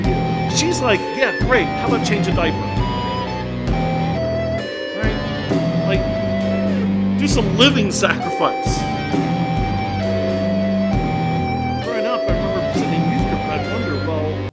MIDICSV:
0, 0, Header, 1, 5, 480
1, 0, Start_track
1, 0, Key_signature, 1, "minor"
1, 0, Tempo, 906344
1, 24, Time_signature, 4, 2, 24, 8
1, 7674, End_track
2, 0, Start_track
2, 0, Title_t, "Lead electric guitar"
2, 0, Program_c, 0, 29
2, 28, Note_on_c, 0, 79, 97
2, 260, Note_off_c, 0, 79, 0
2, 262, Note_on_c, 0, 81, 90
2, 756, Note_off_c, 0, 81, 0
2, 758, Note_on_c, 0, 79, 90
2, 1108, Note_off_c, 0, 79, 0
2, 1108, Note_on_c, 0, 77, 90
2, 1231, Note_off_c, 0, 77, 0
2, 1233, Note_on_c, 0, 81, 80
2, 1477, Note_off_c, 0, 81, 0
2, 1482, Note_on_c, 0, 83, 101
2, 1699, Note_off_c, 0, 83, 0
2, 1733, Note_on_c, 0, 81, 89
2, 1794, Note_off_c, 0, 81, 0
2, 1975, Note_on_c, 0, 79, 99
2, 2197, Note_on_c, 0, 76, 92
2, 2209, Note_off_c, 0, 79, 0
2, 2416, Note_off_c, 0, 76, 0
2, 2433, Note_on_c, 0, 74, 87
2, 2920, Note_off_c, 0, 74, 0
2, 2923, Note_on_c, 0, 76, 70
2, 3615, Note_off_c, 0, 76, 0
2, 4344, Note_on_c, 0, 79, 100
2, 4817, Note_off_c, 0, 79, 0
2, 4823, Note_on_c, 0, 79, 102
2, 5297, Note_on_c, 0, 76, 91
2, 5320, Note_off_c, 0, 79, 0
2, 5780, Note_on_c, 0, 79, 104
2, 5797, Note_off_c, 0, 76, 0
2, 6262, Note_on_c, 0, 76, 77
2, 6277, Note_off_c, 0, 79, 0
2, 6722, Note_off_c, 0, 76, 0
2, 6743, Note_on_c, 0, 79, 87
2, 7214, Note_off_c, 0, 79, 0
2, 7214, Note_on_c, 0, 77, 87
2, 7441, Note_off_c, 0, 77, 0
2, 7674, End_track
3, 0, Start_track
3, 0, Title_t, "Distorted electric guitar"
3, 0, Program_c, 1, 30
3, 21, Note_on_c, 1, 40, 93
3, 256, Note_off_c, 1, 40, 0
3, 264, Note_on_c, 1, 40, 67
3, 457, Note_off_c, 1, 40, 0
3, 749, Note_on_c, 1, 50, 104
3, 981, Note_off_c, 1, 50, 0
3, 983, Note_on_c, 1, 40, 112
3, 1217, Note_off_c, 1, 40, 0
3, 1219, Note_on_c, 1, 43, 108
3, 1456, Note_off_c, 1, 43, 0
3, 1463, Note_on_c, 1, 47, 103
3, 1938, Note_off_c, 1, 47, 0
3, 1939, Note_on_c, 1, 40, 92
3, 2177, Note_off_c, 1, 40, 0
3, 2185, Note_on_c, 1, 40, 67
3, 2379, Note_off_c, 1, 40, 0
3, 2661, Note_on_c, 1, 50, 95
3, 2898, Note_off_c, 1, 50, 0
3, 2907, Note_on_c, 1, 40, 98
3, 3141, Note_off_c, 1, 40, 0
3, 3146, Note_on_c, 1, 43, 102
3, 3860, Note_off_c, 1, 43, 0
3, 3866, Note_on_c, 1, 40, 96
3, 4096, Note_off_c, 1, 40, 0
3, 4103, Note_on_c, 1, 40, 67
3, 4298, Note_off_c, 1, 40, 0
3, 4584, Note_on_c, 1, 50, 94
3, 4819, Note_off_c, 1, 50, 0
3, 4823, Note_on_c, 1, 40, 102
3, 5059, Note_off_c, 1, 40, 0
3, 5066, Note_on_c, 1, 43, 98
3, 5779, Note_off_c, 1, 43, 0
3, 5782, Note_on_c, 1, 40, 108
3, 6017, Note_off_c, 1, 40, 0
3, 6026, Note_on_c, 1, 40, 75
3, 6218, Note_off_c, 1, 40, 0
3, 6507, Note_on_c, 1, 50, 99
3, 6739, Note_off_c, 1, 50, 0
3, 6750, Note_on_c, 1, 40, 96
3, 6989, Note_off_c, 1, 40, 0
3, 6989, Note_on_c, 1, 43, 97
3, 7674, Note_off_c, 1, 43, 0
3, 7674, End_track
4, 0, Start_track
4, 0, Title_t, "Picked electric bass"
4, 0, Program_c, 2, 34
4, 20, Note_on_c, 2, 28, 95
4, 246, Note_off_c, 2, 28, 0
4, 264, Note_on_c, 2, 28, 82
4, 488, Note_off_c, 2, 28, 0
4, 747, Note_on_c, 2, 38, 86
4, 970, Note_off_c, 2, 38, 0
4, 983, Note_on_c, 2, 28, 98
4, 1208, Note_off_c, 2, 28, 0
4, 1224, Note_on_c, 2, 31, 84
4, 1449, Note_off_c, 2, 31, 0
4, 1463, Note_on_c, 2, 35, 97
4, 1925, Note_off_c, 2, 35, 0
4, 1944, Note_on_c, 2, 28, 98
4, 2170, Note_off_c, 2, 28, 0
4, 2181, Note_on_c, 2, 28, 75
4, 2408, Note_off_c, 2, 28, 0
4, 2666, Note_on_c, 2, 38, 87
4, 2891, Note_off_c, 2, 38, 0
4, 2897, Note_on_c, 2, 28, 102
4, 3126, Note_off_c, 2, 28, 0
4, 3149, Note_on_c, 2, 31, 103
4, 3848, Note_off_c, 2, 31, 0
4, 3871, Note_on_c, 2, 28, 98
4, 4093, Note_off_c, 2, 28, 0
4, 4110, Note_on_c, 2, 28, 84
4, 4333, Note_off_c, 2, 28, 0
4, 4589, Note_on_c, 2, 38, 100
4, 4812, Note_off_c, 2, 38, 0
4, 4826, Note_on_c, 2, 28, 89
4, 5050, Note_off_c, 2, 28, 0
4, 5070, Note_on_c, 2, 31, 92
4, 5767, Note_off_c, 2, 31, 0
4, 5790, Note_on_c, 2, 28, 95
4, 6012, Note_off_c, 2, 28, 0
4, 6031, Note_on_c, 2, 28, 76
4, 6252, Note_off_c, 2, 28, 0
4, 6505, Note_on_c, 2, 38, 99
4, 6729, Note_off_c, 2, 38, 0
4, 6743, Note_on_c, 2, 28, 82
4, 6967, Note_off_c, 2, 28, 0
4, 6986, Note_on_c, 2, 31, 92
4, 7674, Note_off_c, 2, 31, 0
4, 7674, End_track
5, 0, Start_track
5, 0, Title_t, "Drums"
5, 21, Note_on_c, 9, 49, 65
5, 23, Note_on_c, 9, 36, 109
5, 74, Note_off_c, 9, 49, 0
5, 76, Note_off_c, 9, 36, 0
5, 504, Note_on_c, 9, 49, 56
5, 557, Note_off_c, 9, 49, 0
5, 746, Note_on_c, 9, 36, 107
5, 799, Note_off_c, 9, 36, 0
5, 987, Note_on_c, 9, 49, 61
5, 996, Note_on_c, 9, 38, 127
5, 1040, Note_off_c, 9, 49, 0
5, 1049, Note_off_c, 9, 38, 0
5, 1226, Note_on_c, 9, 36, 87
5, 1279, Note_off_c, 9, 36, 0
5, 1466, Note_on_c, 9, 36, 97
5, 1470, Note_on_c, 9, 49, 56
5, 1519, Note_off_c, 9, 36, 0
5, 1523, Note_off_c, 9, 49, 0
5, 1946, Note_on_c, 9, 36, 112
5, 1947, Note_on_c, 9, 49, 64
5, 1999, Note_off_c, 9, 36, 0
5, 2000, Note_off_c, 9, 49, 0
5, 2426, Note_on_c, 9, 49, 47
5, 2479, Note_off_c, 9, 49, 0
5, 2667, Note_on_c, 9, 36, 102
5, 2720, Note_off_c, 9, 36, 0
5, 2909, Note_on_c, 9, 49, 63
5, 2917, Note_on_c, 9, 38, 106
5, 2962, Note_off_c, 9, 49, 0
5, 2970, Note_off_c, 9, 38, 0
5, 3149, Note_on_c, 9, 36, 103
5, 3202, Note_off_c, 9, 36, 0
5, 3392, Note_on_c, 9, 49, 49
5, 3445, Note_off_c, 9, 49, 0
5, 3525, Note_on_c, 9, 38, 33
5, 3578, Note_off_c, 9, 38, 0
5, 3870, Note_on_c, 9, 36, 112
5, 3875, Note_on_c, 9, 49, 56
5, 3923, Note_off_c, 9, 36, 0
5, 3928, Note_off_c, 9, 49, 0
5, 4353, Note_on_c, 9, 49, 54
5, 4406, Note_off_c, 9, 49, 0
5, 4588, Note_on_c, 9, 36, 99
5, 4641, Note_off_c, 9, 36, 0
5, 4829, Note_on_c, 9, 49, 60
5, 4837, Note_on_c, 9, 38, 121
5, 4882, Note_off_c, 9, 49, 0
5, 4890, Note_off_c, 9, 38, 0
5, 5069, Note_on_c, 9, 36, 97
5, 5122, Note_off_c, 9, 36, 0
5, 5309, Note_on_c, 9, 49, 52
5, 5362, Note_off_c, 9, 49, 0
5, 5441, Note_on_c, 9, 38, 35
5, 5494, Note_off_c, 9, 38, 0
5, 5789, Note_on_c, 9, 36, 100
5, 5791, Note_on_c, 9, 49, 58
5, 5842, Note_off_c, 9, 36, 0
5, 5844, Note_off_c, 9, 49, 0
5, 6269, Note_on_c, 9, 49, 54
5, 6322, Note_off_c, 9, 49, 0
5, 6507, Note_on_c, 9, 36, 105
5, 6560, Note_off_c, 9, 36, 0
5, 6746, Note_on_c, 9, 49, 63
5, 6754, Note_on_c, 9, 38, 121
5, 6799, Note_off_c, 9, 49, 0
5, 6807, Note_off_c, 9, 38, 0
5, 6986, Note_on_c, 9, 36, 102
5, 7039, Note_off_c, 9, 36, 0
5, 7224, Note_on_c, 9, 49, 48
5, 7277, Note_off_c, 9, 49, 0
5, 7674, End_track
0, 0, End_of_file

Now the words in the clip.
you. She's like, Yeah, great. How about change a diaper? right? Like, do some living sacrifice. Growing up, I remember sitting in youth group and I'd wonder, well,